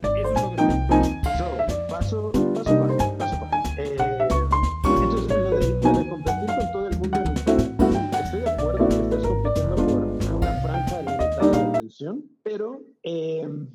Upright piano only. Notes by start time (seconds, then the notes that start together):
0.04 D5
0.24 C5
0.36 G#5
0.57 F3 A#3 C4 D#4 G5
0.89 F3 A#3 C4 D#4 G#5
1.26 F5
1.59 E5
1.70 D5
2.34 G3 B3 D4 F4
2.66 G3 A#3 D4 D#4 D#5
2.89 C5
3.00 G#5
3.21 G5
3.52 G#5
4.00 F#5
4.20 E5
4.31 C#6
4.52 C6
4.85 G3 A#3 C#4 F4 C#6
5.30 C#5
5.52 B4
5.83 A#3 B3 D#4 F#4 G#5
6.28 F#5
6.49 F5
7.13 F#5
7.47 A3 C4 E4 F#4
7.79 G2 A3 B3 E4 F#4 F#5
7.95 G5
8.14 F#5
8.46 E5
8.58 D5
8.77 A3 B3 E4 F#4 D5
9.12 B4
9.24 A#4
9.45 D5
9.77 G#3 B3 D4 F4
10.42 F5
10.74 G5
11.07 F5
11.19 D#5
11.40 G3 A#3 D4 D#4 D5
11.54 F5
11.74 E5